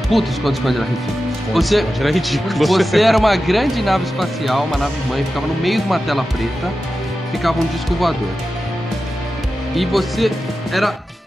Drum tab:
CC |------------------|------------------|------------------|x-----------------|
RD |x-----x-----x--x--|x-----x-----x-----|x-----x-----x--x--|------x-----x-----|
SD |------------o-----|------------o-----|------------o-----|------------o-----|
BD |o-----------------|o-----------------|o-----------------|o-----------------|

CC |------------------|------------------|------------------|
RD |x-----x-----x--x--|x-----x-----x-----|x-----------------|
SD |------------o-----|------------o-----|------o-o-o-o-o-o-|
BD |o-----------------|o-----------------|o-----------------|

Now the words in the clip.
Puta, esconde-esconde era ridículo. Esconde, Você- esconde era ridículo. Você era uma grande nave espacial, uma nave mãe, ficava no meio de uma tela preta, ficava um disco voador. E você era.